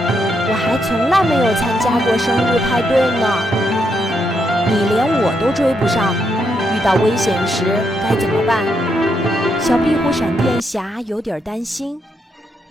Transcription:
0.00 3.51 G2 medium
0.00 0.12 F3 medium
0.08 0.30 G3 medium
0.08 0.31 G3 medium
0.08 0.29 G5 medium
0.08 frame drum medium
0.28 0.47 F3 medium
0.28 0.48 F3 medium
0.28 0.47 F5 medium
0.28 frame drum soft
0.47 1.04 E3 medium
0.47 1.00 E3 medium
0.47 1.04 E5 medium
0.67 frame drum medium
0.85 frame drum soft
1.05 frame drum soft
1.23 1.43 F3 medium
1.23 1.44 F3 medium
1.23 1.44 F5 medium
1.23 frame drum medium
1.42 1.62 G3 medium
1.42 1.63 G3 medium
1.42 1.62 G5 medium
1.42 frame drum soft
1.61 1.80 A3 medium
1.61 1.80 A5 medium
1.79 2.01 B3 medium
1.79 2.02 B3 medium
1.79 1.99 B5 medium
1.79 frame drum medium
1.99 2.17 G3 medium
1.99 2.38 G3 medium
1.99 2.20 G5 medium
1.99 frame drum soft
2.18 2.40 G3 medium
2.18 2.38 G5 medium
2.18 frame drum soft
2.36 2.58 F3 medium
2.36 2.57 F3 medium
2.36 2.58 F5 medium
2.36 frame drum medium
2.56 2.77 G3 medium
2.56 2.70 G3 medium
2.56 2.78 G5 medium
2.56 frame drum soft
2.71 2.77 F3 medium
2.75 2.96 E3 medium
2.75 2.94 E3 medium
2.75 2.97 E5 medium
2.75 frame drum soft
2.94 3.03 F3 medium
2.94 3.14 F3 medium
2.94 3.17 F5 medium
2.94 frame drum medium
3.13 3.35 G3 medium
3.13 3.49 G3 medium
3.13 3.52 G5 medium
3.33 3.54 A3 medium
3.33 frame drum soft
3.52 8.10 G2 medium
3.52 3.73 G3 medium
3.52 3.72 G3 medium
3.52 3.72 G5 medium
3.52 frame drum medium
3.70 3.90 A3 medium
3.70 3.93 A3 medium
3.70 3.92 A5 medium
3.70 frame drum soft
3.91 4.08 G3 medium
3.91 4.09 G3 medium
3.91 4.12 G5 medium
4.10 4.30 F3 medium
4.10 4.27 F3 medium
4.10 4.31 F5 medium
4.10 frame drum medium
4.29 4.51 E3 medium
4.29 4.35 E3 medium
4.29 4.49 E5 medium
4.29 frame drum soft
4.34 4.40 F3 medium
4.39 4.47 E3 medium
4.48 4.66 F3 medium
4.48 4.70 F3 medium
4.48 4.69 F5 medium
4.48 frame drum soft
4.65 5.04 G3 medium
4.65 4.88 G3 medium
4.65 frame drum medium
4.69 4.87 G5 medium
4.86 5.06 F3 medium
4.86 5.06 F5 medium
4.86 frame drum soft
5.05 5.58 E3 medium
5.05 5.62 E3 medium
5.05 5.59 E5 medium
5.25 frame drum medium
5.44 frame drum soft
5.63 frame drum soft
5.74 5.82 G3 medium
5.80 6.18 F3 medium
5.80 5.99 F3 medium
5.80 6.02 F5 medium
5.80 frame drum medium
6.02 6.20 G5 medium
6.18 6.40 A3 medium
6.18 6.41 A3 medium
6.18 6.41 A5 medium
6.38 6.59 B3 medium
6.38 6.57 B3 medium
6.38 6.59 B5 medium
6.38 frame drum medium
6.57 6.76 G3 medium
6.57 6.75 G3 medium
6.57 6.80 G5 medium
6.57 frame drum soft
6.76 6.97 G3 medium
6.76 6.96 G3 medium
6.76 6.98 G5 medium
6.76 frame drum soft
6.95 7.14 A3 medium
6.95 7.16 A3 medium
6.95 7.19 A5 medium
6.95 frame drum loud
7.14 7.35 G3 medium
7.14 frame drum soft
7.19 7.36 G5 medium
7.33 7.53 F3 medium
7.33 7.51 F3 medium
7.33 7.55 F5 medium
7.33 frame drum soft
7.52 7.73 F3 medium
7.52 7.71 F3 medium
7.52 7.75 F5 medium
7.52 frame drum medium
7.72 8.09 G3 medium
7.72 8.08 G3 medium
7.72 8.12 G5 medium
7.72 frame drum soft
8.09 8.45 G2 medium
8.09 8.32 G2 medium
8.09 10.60 G2 medium
8.09 8.30 G4 medium
8.09 frame drum medium
8.29 8.49 A2 medium
8.29 8.50 A4 loud
8.29 frame drum soft
8.50 8.68 G2 medium
8.50 8.70 G2 medium
8.50 8.68 G4 medium
8.67 8.88 F2 medium
8.67 8.89 F2 medium
8.67 8.87 F4 medium
8.67 frame drum medium
8.86 9.08 E2 medium
8.86 9.05 E2 medium
8.86 9.02 E4 medium
8.86 frame drum soft
9.02 9.24 F2 medium
9.02 9.26 F2 medium
9.02 9.26 F4 medium
9.02 9.06 G4 medium
9.02 frame drum soft
9.24 9.60 G2 medium
9.24 9.44 G2 medium
9.24 9.44 G4 loud
9.24 frame drum medium
9.43 9.63 F2 medium
9.43 9.64 F4 medium
9.43 frame drum soft
9.61 10.19 E2 medium
9.61 9.99 E2 medium
9.61 10.21 E4 medium
9.82 frame drum medium
10.01 10.19 E2 medium
10.01 frame drum soft
10.20 frame drum soft
10.39 10.60 F2 medium
10.39 10.49 F2 medium
10.39 10.60 F4 loud
10.39 frame drum medium
10.47 10.55 G2 medium
10.53 10.60 F2 medium

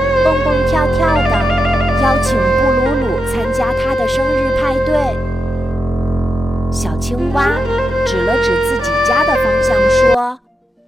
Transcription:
0.00 4.03 F1 medium
0.00 0.15 C#5 medium
0.15 0.32 C5 medium
0.32 0.47 C#5 medium
0.47 1.10 C5 medium
1.08 1.17 D5 medium
1.16 1.27 F5 medium
1.26 1.35 D5 medium
1.34 1.43 F5 medium
1.41 1.51 D5 medium
1.50 1.59 F5 medium
1.58 1.67 D5 medium
1.65 1.75 F5 medium
1.73 1.82 D5 medium
1.81 1.90 F5 medium
1.89 2.27 D5 medium
2.25 2.88 C5 medium
2.86 2.96 A#4 medium
2.94 3.03 C5 medium
3.02 3.11 A#4 medium
3.09 3.19 C5 medium
3.18 3.46 A#4 medium
3.44 5.67 C5 medium
4.03 9.20 F1 medium
7.18 7.32 F4 medium
7.33 7.47 G4 medium
7.45 7.58 A#4 medium
7.57 7.67 C5 medium
7.67 7.80 A#4 medium
7.78 7.91 C5 medium
7.92 8.08 C5 medium
8.07 8.82 A#4 medium
8.83 9.37 D5 medium
9.20 10.15 F1 medium
9.35 10.15 C5 loud

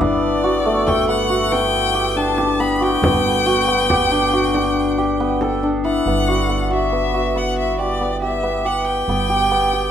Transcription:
0.00 2.99 G1 medium
0.00 1.08 B3 medium
0.00 2.16 D4 medium
0.00 3.28 E4 medium
0.00 0.50 G4 medium
0.00 0.86 A4 medium
0.00 0.89 D5 medium
0.00 frame drum soft
0.23 frame drum soft
0.44 1.29 F#4 medium
0.65 5.09 A3 medium
0.87 3.79 A4 medium
0.87 1.09 G5 medium
0.87 frame drum medium
1.08 1.51 B3 medium
1.08 1.54 F#5 medium
1.30 2.00 F#4 medium
1.30 frame drum soft
1.51 2.59 B3 medium
1.51 2.18 G5 loud
1.51 frame drum soft
1.74 frame drum soft
1.94 2.37 G4 medium
2.16 4.11 D4 medium
2.16 2.62 A5 medium
2.38 2.86 G4 medium
2.38 frame drum soft
2.60 3.03 B3 medium
2.60 2.84 B5 medium
2.80 3.46 F#4 medium
2.80 5.63 G5 loud
3.02 6.01 G1 medium
3.02 3.67 B3 medium
3.02 frame drum medium
3.25 frame drum soft
3.46 3.96 F#4 medium
3.68 5.20 B3 medium
3.68 frame drum soft
3.90 4.39 G4 medium
3.90 frame drum medium
4.11 4.54 D4 medium
4.11 frame drum soft
4.33 5.04 F#4 medium
4.54 5.63 D4 medium
4.54 frame drum soft
4.76 frame drum soft
4.98 6.34 G4 medium
4.98 frame drum soft
5.19 6.07 B3 medium
5.19 frame drum soft
5.41 8.35 A4 medium
5.41 frame drum soft
5.63 9.36 D4 medium
5.85 9.33 E4 medium
5.85 6.68 F#5 medium
5.85 frame drum soft
6.06 9.05 G1 medium
6.06 6.48 B3 medium
6.28 6.70 F#4 medium
6.49 6.92 B3 medium
6.70 7.13 F#4 medium
6.70 7.39 E5 medium
6.92 7.35 B3 medium
7.14 7.85 F#4 medium
7.35 8.00 B3 medium
7.35 7.58 F#5 medium
7.59 7.78 E5 medium
7.79 8.21 G4 medium
7.79 8.20 D5 medium
8.01 8.43 B3 medium
8.22 8.65 G4 medium
8.22 8.67 E5 medium
8.43 9.08 B3 medium
8.65 9.29 G4 medium
8.65 8.86 F#5 medium
8.87 9.90 G5 medium
9.08 9.90 G1 medium
9.08 9.51 B3 medium
9.29 9.73 G4 medium
9.51 9.90 B3 medium
9.73 9.90 G4 medium

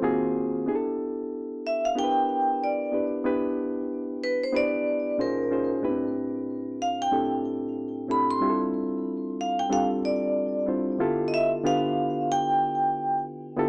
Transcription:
0.00 0.62 D#3 medium
0.00 0.62 A#3 medium
0.00 0.62 C4 medium
0.00 0.62 F4 medium
0.00 0.63 F#4 medium
0.00 0.63 G#4 loud
0.00 0.21 C5 medium
0.66 1.86 B3 medium
0.66 1.86 D4 medium
0.66 1.87 E4 medium
0.66 1.87 G4 medium
0.66 0.76 G#4 medium
0.75 1.91 A4 medium
1.67 1.85 E5 medium
1.85 1.97 F5 medium
1.95 2.85 B3 medium
1.95 2.86 D4 medium
1.95 2.86 E4 medium
1.95 2.86 G4 medium
1.95 2.05 A#4 medium
1.95 2.64 G5 loud
2.04 2.90 B4 medium
2.64 3.10 D5 medium
2.92 3.22 B3 medium
2.92 3.23 D4 medium
2.92 3.23 E4 medium
2.92 3.23 G4 medium
2.92 3.24 B4 medium
3.24 4.44 B3 medium
3.24 4.44 D4 medium
3.24 4.45 E4 medium
3.24 4.45 G4 medium
3.24 4.45 B4 medium
4.24 4.43 B4 medium
4.44 4.56 C5 medium
4.52 5.18 B3 medium
4.52 5.18 D4 medium
4.52 5.18 E4 medium
4.52 5.19 G4 medium
4.52 5.19 B4 medium
4.57 5.16 D5 loud
5.18 5.48 A#2 medium
5.18 5.49 C#4 medium
5.18 5.49 D#4 medium
5.18 5.49 F4 medium
5.18 5.49 G#4 medium
5.18 5.68 A#4 medium
5.18 5.49 C5 medium
5.50 5.81 A#2 medium
5.50 5.81 C#4 medium
5.50 5.81 D#4 medium
5.50 5.81 F4 soft
5.50 5.81 G#4 medium
5.50 5.82 C5 medium
5.82 7.02 A2 medium
5.82 5.91 B3 medium
5.82 7.02 D4 medium
5.82 7.03 E4 medium
5.82 7.03 G4 medium
5.82 7.03 B4 medium
5.89 7.06 C4 medium
6.82 7.01 F5 medium
7.02 7.31 G5 medium
7.11 8.01 A2 medium
7.11 8.02 C4 medium
7.11 8.02 D4 medium
7.11 8.02 E4 medium
7.11 8.02 G4 medium
7.11 8.02 A4 medium
8.08 8.38 A2 medium
8.08 8.39 C4 medium
8.08 8.39 D4 medium
8.08 8.39 E4 medium
8.08 8.39 G4 soft
8.08 8.40 A4 medium
8.08 8.30 B5 medium
8.31 8.60 C6 medium
8.40 9.60 G3 medium
8.40 9.61 C4 medium
8.40 9.61 D4 medium
8.40 9.61 E4 medium
8.40 9.61 F4 medium
8.40 8.50 G4 medium
8.49 9.65 A4 medium
9.41 9.60 F5 medium
9.59 9.72 G5 medium
9.69 10.60 G3 medium
9.69 10.60 C4 medium
9.69 10.60 D4 medium
9.69 10.60 F4 medium
9.69 10.60 G4 medium
9.69 10.61 A4 medium
9.69 9.87 F5 medium
10.05 10.64 D5 medium
10.66 10.96 G3 medium
10.66 10.97 C4 medium
10.66 10.97 D4 medium
10.66 10.97 E4 medium
10.66 10.97 F4 medium
10.66 10.98 C5 medium
10.99 11.59 D3 medium
10.99 11.59 B3 medium
10.99 11.59 E4 medium
10.99 11.60 F4 medium
10.99 11.60 G4 medium
10.99 11.60 A4 medium
11.28 11.33 D#5 medium
11.34 11.48 E5 medium
11.64 12.83 D3 medium
11.64 12.84 B3 medium
11.64 12.84 D4 medium
11.64 12.84 F4 medium
11.64 12.84 G4 medium
11.64 12.84 B4 medium
11.64 12.32 F5 loud
12.32 13.23 G5 loud
13.56 13.68 D3 medium
13.56 13.68 B3 medium
13.56 13.68 E4 medium
13.56 13.68 F4 medium
13.56 13.68 G4 medium
13.56 13.68 A4 loud

